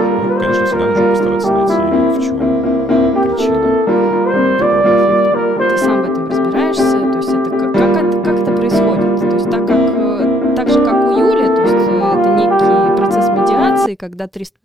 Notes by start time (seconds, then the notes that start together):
Already playing: G3 A#3 F4
0.01 A#4
0.22 G3 A#3 F4
0.29 B4
0.37 C5
0.46 G3 A#3 F4
0.71 G3 A#3 F4 A#4
0.95 G3 A#3 F4
1.19 G3 A#3 F4
1.43 G3 A#3 E4 G4
1.67 G3 A#3 E4 F4
1.91 A#3 C4 E4
2.15 A#3 C4 E4
2.40 A#3 C4 E4
2.63 A#3 C4 E4
2.89 A#3 C4 E4
3.13 A#3 C4 G4
3.32 A#4
3.38 A#3 C4 E4 A4
3.62 A#3 C4 E4
3.87 G3 A#3 F4 A#4
4.10 G3 A#3 F4
4.26 C5
4.33 G3 A#3 C4
4.59 G3 A#3 F4 D5
4.84 G3 A#3 F4
5.08 G3 A#3 F4
5.31 G3 A#3 F4 A#4
5.56 G3 A#3 F4 C5
5.81 A3 C4 G4
6.05 A3 C4 G4
6.29 A3 C4 G4
6.53 A3 C4 G4
6.77 A3 C4 G4
7.01 A3 C4 G4
7.27 A3 C4 G4
7.50 A3 C4 G4
7.74 G3 A#3 F4
7.99 G3 A#3 F4
8.23 G3 A#3 F4
8.47 G3 A#3 F4
8.71 G3 A#3 E4
8.96 G3 A#3 F4
9.21 G3 A#3 F4
9.45 G3 A#3 F4
9.68 A#3 C4 E4
9.93 A#3 C4 E4
10.19 A#3 C4 E4
10.41 A#3 C4 E4
10.66 A#3 C4 D4
10.90 A#3 C4 E4 G4
11.14 A#3 C4 E4 A4
11.39 A#3 C4 E4
11.64 G3 A#3 F4 A#4
11.86 G3 A#3 F4
12.00 G4
12.11 G3 A#3 F4
12.35 G3 A#3 F4
12.51 G4
12.61 G3 A#3 F4
12.84 G3 A#3 F4
13.00 G4
13.08 G3 A#3 F4
13.33 G3 A#3 F4 G4
13.57 A3 C4 G4
13.82 A3